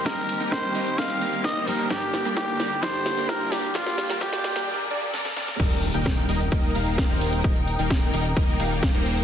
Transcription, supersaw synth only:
\new Staff \with { instrumentName = "Supersaw synth" } { \time 4/4 \key ees \major \tempo 4 = 130 <g bes ees' bes' ees''>16 r8 <g bes ees' bes' g''>8. <g bes ees' bes' ees''>16 r16 <g bes ees' bes' ees''>8 <g bes ees' bes' f''>8. <g bes ees' bes' c''>8. | <bes d' bes' d''>16 r8 <g bes d' bes' g''>8. <g bes d' bes' d''>16 r16 <g bes d' bes' d''>16 r8 <g bes d' bes' g''>8. <g bes d' bes' d''>16 r16 | <g bes d' bes' d''>16 r8 <g bes d' bes' g''>16 <g bes d' bes' d''>16 r8 <g bes d' bes' g''>16 <g bes d' bes' d''>16 r16 <g bes d' bes' d''>16 r16 <g bes d' bes' d''>16 r16 <g bes d' bes' d''>16 r16 | <g bes ees' bes' ees''>16 r8 <g bes ees' bes' g''>8. <g bes ees' bes' ees''>16 r16 <g bes ees' bes' ees''>8 <g bes ees' bes' f''>8. <g bes ees' bes' c''>8. |
<g bes ees' ees''>16 r8 <g bes ees' bes' g''>8. <g bes ees' bes' ees''>16 r16 <g bes ees' bes' ees''>8 <g bes ees' bes' f''>8. <g bes ees' bes' c''>8. | }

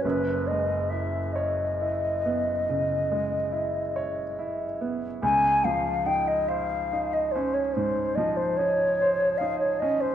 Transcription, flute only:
\new Staff \with { instrumentName = "Flute" } { \time 12/8 \key fis \mixolydian \tempo 4. = 47 b'8 dis''8 e''8 dis''1 r8 | gis''8 eis''8 g''16 dis''16 eis''8. dis''16 bis'16 cis''16 bis'8 dis''16 bis'16 cis''4 eis''16 cis''16 dis''16 bis'16 | }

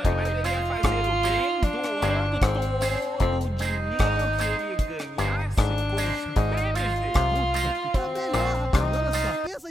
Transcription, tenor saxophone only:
\new Staff \with { instrumentName = "Tenor saxophone" } { \time 4/4 \key f \dorian \tempo 4 = 76 ees'8 f'4. d'4 c'4 | c'8 ees'2 r8 d'4 | ees'8 f'4. c'4 ees'4 | }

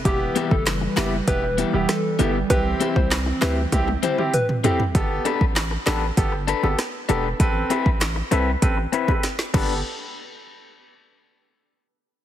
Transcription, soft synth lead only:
\new Staff \with { instrumentName = "Soft synth lead" } { \time 4/4 \key g \major \tempo 4 = 98 g'16 r8 a'16 r8 g'16 r16 b'8. r16 a'8. r16 | b'16 r8 c''16 r8 b'16 r8. c''16 r16 b'16 r16 a'16 r16 | r1 | r1 |
r1 | }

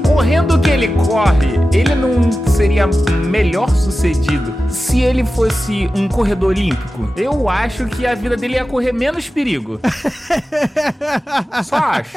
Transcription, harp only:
\new Staff \with { instrumentName = "Harp" } { \time 4/4 \key e \lydian \tempo 4 = 99 e,8 gis8 e'8 b8 gis8 e'8 b8 e'8 | cis8 gis8 e'8 b8 gis8 e'8 b8 e'8 | b,8 ais8 fis'8 b8 ais8 fis'8 b8 fis'8 | a,8 gis8 e'8 cis'8 gis8 e'8 cis'8 e'8 |
e,8 gis8 e'8 b8 gis8 e'8 b8 e'8 | }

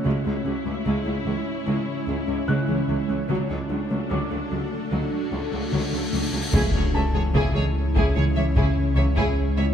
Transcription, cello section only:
\new Staff \with { instrumentName = "Cello section" } { \clef bass \time 4/4 \key cis \phrygian \tempo 4 = 74 cis,16 cis,16 cis,16 cis,16 cis,16 cis,16 cis,16 r16 cis,16 r16 cis,16 cis,16 cis,16 cis,16 cis,16 cis,16 | cis,16 cis,16 cis,16 cis,16 cis,16 cis,16 cis,16 r16 cis,16 r16 cis,16 cis,16 cis,16 cis,16 cis,16 cis,16 | cis,16 cis,16 cis,16 cis,16 cis,16 cis,16 r16 cis,16 cis,16 cis,16 cis,16 r16 cis,16 cis,16 r16 cis,16 | }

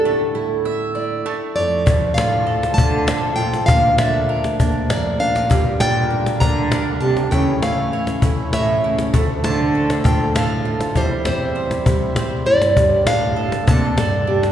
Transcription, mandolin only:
\new Staff \with { instrumentName = "Mandolin" } { \time 3/4 \key d \minor \tempo 4 = 99 a8 e'8 e''8 d''8 a8 cis''8 | a8 f'8 a'8 f'8 a'8 f'8 | bes8 d'8 bes'8 d'8 bes'8 d'8 | g8 d'8 bes'8 d'8 bes'8 d'8 |
a8 e'8 cis''8 e'8 cis''8 e'8 | a8 f'8 a'8 f'8 a'8 f'8 | g8 e'8 c''8 e'8 c''8 e'8 | r8 d'8 a'8 d'8 a'8 d'8 | }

